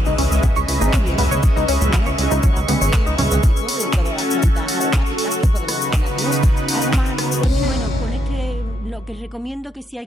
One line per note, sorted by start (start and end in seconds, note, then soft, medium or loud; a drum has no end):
0.00 3.39 C#4 medium
0.00 3.39 G#4 medium
0.00 3.39 B4 medium
0.00 3.39 D#5 medium
0.00 3.39 E5 medium
0.00 7.44 C#6 medium
0.00 impact medium
0.05 0.15 C#2 medium
0.05 0.14 D#4 medium
0.05 shaker soft
0.18 0.27 C#2 loud
0.18 0.22 C#4 medium
0.18 open hi-hat medium
0.31 0.40 C#2 medium
0.31 shaker medium
0.43 0.47 B3 medium
0.43 kick loud
0.43 low conga medium
0.43 shaker medium
0.56 0.65 C#2 medium
0.56 0.59 C#5 medium
0.56 shaker soft
0.68 0.77 C#2 loud
0.68 open hi-hat loud
0.81 0.90 G#1 medium
0.81 0.89 D#4 medium
0.81 shaker medium
0.93 0.97 C#4 medium
0.93 kick loud
0.93 clap loud
0.93 shaker medium
1.06 1.15 C#2 medium
1.06 shaker soft
1.18 1.27 C#2 loud
1.18 1.22 B3 medium
1.18 open hi-hat medium
1.18 low conga medium
1.31 1.40 C#2 medium
1.31 1.34 C#5 medium
1.31 high conga medium
1.31 shaker medium
1.43 kick loud
1.43 shaker medium
1.56 1.65 C#2 medium
1.56 1.64 D#4 medium
1.56 shaker soft
1.68 1.77 C#2 loud
1.68 1.72 C#4 medium
1.68 open hi-hat loud
1.81 1.90 C#2 medium
1.81 low conga medium
1.81 shaker medium
1.93 1.97 B3 medium
1.93 kick loud
1.93 clap loud
1.93 shaker medium
2.06 2.15 C#2 medium
2.06 2.09 C#5 medium
2.06 shaker soft
2.18 2.27 C#2 loud
2.18 open hi-hat medium
2.31 2.40 C#2 medium
2.31 2.39 D#4 medium
2.31 shaker medium
2.43 2.47 C#4 medium
2.43 kick loud
2.43 high conga medium
2.43 shaker medium
2.56 2.65 C#2 medium
2.56 shaker soft
2.68 2.77 C#2 loud
2.68 2.72 B3 medium
2.68 open hi-hat loud
2.68 high conga medium
2.81 2.90 G#1 medium
2.81 2.84 C#5 medium
2.81 shaker medium
2.93 kick loud
2.93 clap loud
2.93 shaker medium
3.06 3.15 C#2 medium
3.06 3.14 D#4 medium
3.06 shaker soft
3.18 3.27 C#2 loud
3.18 3.22 C#4 medium
3.18 open hi-hat medium
3.18 low conga medium
3.31 3.40 C#2 medium
3.31 high conga medium
3.31 shaker medium
3.43 5.41 C#4 medium
3.43 7.39 F#4 medium
3.43 5.41 A4 medium
3.43 kick loud
3.43 shaker medium
3.56 shaker soft
3.68 open hi-hat loud
3.80 shaker medium
3.93 kick loud
3.93 clap loud
3.93 shaker medium
4.05 shaker soft
4.18 open hi-hat medium
4.31 shaker medium
4.43 kick loud
4.43 shaker medium
4.56 shaker soft
4.68 open hi-hat loud
4.81 shaker medium
4.93 kick loud
4.93 clap loud
4.93 shaker medium
5.06 shaker soft
5.18 open hi-hat medium
5.31 shaker medium
5.43 7.41 C#3 medium
5.43 7.41 D#4 medium
5.43 7.41 B4 medium
5.43 kick loud
5.43 shaker medium
5.56 shaker soft
5.68 cross-stick medium
5.68 open hi-hat loud
5.81 shaker medium
5.93 kick loud
5.93 clap loud
5.93 shaker medium
6.06 shaker soft
6.18 open hi-hat medium
6.32 shaker medium
6.43 kick loud
6.43 shaker medium
6.57 shaker soft
6.68 open hi-hat loud
6.81 shaker medium
6.93 kick loud
6.93 clap loud
6.93 shaker medium
7.06 shaker soft
7.18 cross-stick medium
7.18 open hi-hat loud
7.32 shaker medium
7.43 7.67 C#2 loud
7.43 7.67 C#4 medium
7.43 kick loud
7.43 crash medium
7.43 impact medium